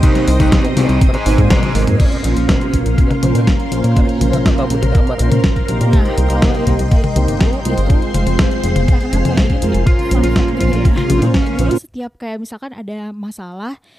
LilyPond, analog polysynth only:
\new Staff \with { instrumentName = "Analog polysynth" } { \time 4/4 \key bes \dorian \tempo 4 = 122 <c g c' ees' c''>8 <c g c' ees' c''>4 <g c' ees' c''>16 r8. <aes, aes c' ees' c''>16 <aes, aes c' ees' c''>16 r8 <aes c' ees' bes'>16 r16 | r8 <bes, bes des' f' c''>4 <bes, bes des' f' c''>16 r8. <bes, bes des' f' c''>16 <bes, bes des' f' c''>16 r8 <bes, bes des' f' c''>8~ | <bes, bes des' f' c''>8 <bes, bes des' f' c''>4 <bes, bes des' f' c''>16 r8. <bes, bes des' f' c''>16 <bes, bes des' f' c''>16 r8 <c bes ees' g' c''>8~ | <c bes ees' g' c''>8 <c bes ees' g' c''>4 <c bes ees' g' c''>16 r8. <c bes ees' g' c''>16 <c bes ees' g' c''>16 r8 <aes c' f' c''>8~ |
<aes c' f' c''>8 <aes c' f' c''>4 <aes c' f' c''>16 r8. <aes c' f' c''>16 <aes c' f' c''>16 r8 <aes c' f' bes'>16 r16 | r8 <bes, bes des' f' c''>4 <bes, bes des' f' c''>16 r8. <bes, bes des' f' c''>16 <bes, bes des' f' c''>16 r8 <bes, bes des' f' c''>8 | }